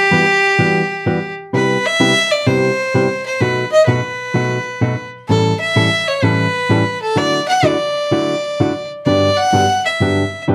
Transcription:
Already playing: G4
0.11 E3 G3 B3 F#4
0.59 E3 G3 B3 F#4
1.06 E3 G3 B3 F#4
1.53 C3 G3 B3 E4 G4 B4
1.86 E5
2.00 C3 G3 B3 E4 G4
2.31 D5
2.47 C3 G3 B3 E4 G4 C5
2.94 C3 G3 B3 E4 G4
3.26 C5
3.41 B2 F#3 A3 D#4 F#4 B4
3.72 D#5
3.86 B2 F#3 A3 D#4 F#4 B4
4.34 B2 F#3 A3 D#4 F#4
4.81 B2 F#3 A3 D#4 F#4
5.29 A2 E3 G3 C#4 E4 A4
5.60 E5
5.76 A2 E3 G3 C#4 E4 A4
6.08 C#5
6.23 A2 E3 G3 C#4 E4 A4 B4
6.69 A2 E3 G3 C#4 E4 A4
7.02 A4
7.16 D3 F#3 A3 E4 F#4 D5
7.48 F#5
7.63 D3 F#3 A3 E4 F#4 D5
8.11 D3 F#3 A3 E4 F#4
8.60 D3 F#3 A3 E4 F#4
9.06 G2 D3 F#3 B3 D4 G4 D5
9.37 F#5
9.53 G2 D3 F#3 B3 D4 G4
9.85 E5
10.00 G2 D3 F#3 B3 D4 G4
10.48 G2 D3 F#3 B3 D4 G4

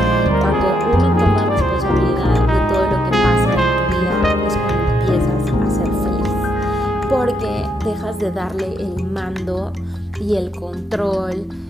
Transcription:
Already playing: A#1 G#3 C5
0.26 D2 G3
0.31 A#4
0.47 D#3 G3 C4 F4 G#4
0.52 G#4
0.59 D#2
0.93 F2
1.13 F3 A#3 D#4 G#4 G5
1.26 G2
1.49 D5
1.58 D#2 C5
1.81 G4
1.90 C2 F3 A#3 D#4 G4
2.13 muted upright bass stroke
2.23 A#1 F3 A#3 D#4 G4
2.27 G#4
2.47 D#4
2.58 G#1
2.91 C2
3.10 G#3 C4 F4 G#4
3.22 A#1
3.46 D5
3.55 C2 C5
3.89 F2 C5
4.10 G#3 D4 G4 A#4, muted upright bass stroke
4.22 D#2 D#5
4.43 G#4
4.55 G#2
4.87 A#2
5.08 D#3 G#3 D4 F4
5.21 C3
5.52 G#1 G#2 D#3 A#3 C4 G#4 G5
5.86 A#4
5.94 D5
6.02 F5
6.12 G#5
6.21 C6
6.32 D#6
6.44 G6
6.56 A#6

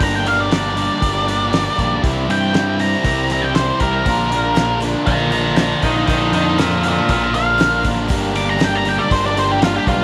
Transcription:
0.00 G1 G2 D3 G3 A#3 D4 G4 A#4 A#5, kick, open hi-hat
0.15 G5
0.24 G2 D3 G3 A#3 D4 G4 A#4 F5, open hi-hat
0.40 D5
0.49 G2 D3 G3 A#3 D4 G4 A#4, snare, open hi-hat
0.54 D5
0.74 G2 D3 G3 A#3 D4 G4 A#4, open hi-hat
0.99 G1 G2 D3 G3 A#3 D4 G4 A#4, kick, open hi-hat
1.24 G2 D3 G3 A#3 D4 G4 A#4
1.28 open hi-hat
1.49 G2 D3 G3 A#3 D4 G4 A#4, open hi-hat
1.54 snare
1.74 G2 D3 G3 A#3 D4 A#4
1.78 A#1 G4, kick, open hi-hat
2.01 C2 C3 E3 G3 C4 E4 G4, kick, open hi-hat
2.28 G2 C3 E3 G3 C4 E4 G4 G5, open hi-hat
2.53 C3 E3 G3 C4 E4 G4, snare, open hi-hat
2.79 C3 E3 G3 C4 E4 G4 A#5, open hi-hat
3.03 C2 C3 E3 G3 C4 E4 G4, kick, open hi-hat
3.30 C3 E3 G3 C4 E4 G4 A#5, open hi-hat
3.42 G5
3.55 C3 E3 G3 C4 E4 G4 C5, snare, open hi-hat
3.80 C2 C3 E3 G3 C4 G4 A#4, kick, open hi-hat
3.84 E4
4.06 A#1 A#2 D3 F3 A#3 D4 F4 A#4, kick, open hi-hat
4.10 A#4
4.31 A#2 D3 F3 A#3 D4 F4, open hi-hat
4.35 A#3 D4 A#4
4.56 A#2 D3 F3 A#3 F4 A#4, snare, open hi-hat
4.60 D4 A#4
4.80 A#2 F3 F4, open hi-hat
4.84 D3 F3 A#3 D4 A#4
4.92 F3 A#3 D4 A#4
5.06 A#1 A#2 D3 F3 F4 G5 A#5, kick, open hi-hat
5.10 A#3 D4 A#4
5.18 F3 A#3 D4 A#4
5.30 F3 A#3 D4 F4 G5 A#5, open hi-hat
5.34 A#2 D3 F3 A#3 D4 A#4
5.56 A#2 D3 F3 A#3 D4 G5 A#5, snare, open hi-hat
5.61 F4 A#4
5.82 A#1 A#2 D3 F3 A#3 D4 F4 A#4 G5, kick, open hi-hat
5.87 A#4
5.96 F3 A#3 D4
6.07 A#1 A#2 D3 F3 A#3 D4 F4 A#4 G5, kick, open hi-hat
6.11 A#4
6.32 F2 A#2 D3 F3 A#3 A#4 G5, open hi-hat
6.36 D4 F4 A#4
6.59 A#2 D3 F3 A#3 D4 F4 A#4 D5 F5, snare, open hi-hat
6.83 A#2 D3 F3 A#3 D4 F4, open hi-hat
6.88 A#4 D5 F5
6.96 F3 A#3 D4 A#4
7.09 A#1 A#2 D3 F3 A#3 D4 F4 A#4 D5 F5, kick, open hi-hat
7.20 F3 A#3 D4 A#4
7.33 A#2 D3 F3 A#3 D4 F4 A#4 F5, open hi-hat
7.59 A#2 D3 F3 A#3 D4 F4 A#4, snare, open hi-hat
7.83 A1 A#2 D3 F3 A#3 D4 F4 A#4, kick, open hi-hat
7.94 F3 A#3 D4 A#4
8.07 G1 G2 D3 G3 A#3 D4 G4 A#4, kick, open hi-hat
8.34 G2 D3 G3 A#3 D4 G4 A#4 D6, open hi-hat
8.50 A#5
8.60 G2 D3 G3 A#3 D4 G4 A#4, snare, open hi-hat
8.64 G5
8.75 A#5
8.85 G2 D3 G3 A#3 D4 G4 A#4 G5, open hi-hat
8.98 G3 A#3 D4 G4 D5
9.10 G1 G2 D3 G3 A#3 D4 G4 A#4 C5, kick, open hi-hat
9.25 G3 A#3 D4 G4 D5
9.36 G2 D3 G3 A#3 D4 G4 A#4 C5, open hi-hat
9.41 G4
9.52 G4
9.60 G2 D3 G3 A#3 D4 F4 G4 A#4, snare, open hi-hat
9.64 G2 D3 G3 D4 G4
9.76 G4
9.85 B1 G2 D3 G3 A#3 D4 F4 G4 A#4, kick, open hi-hat
9.90 G4

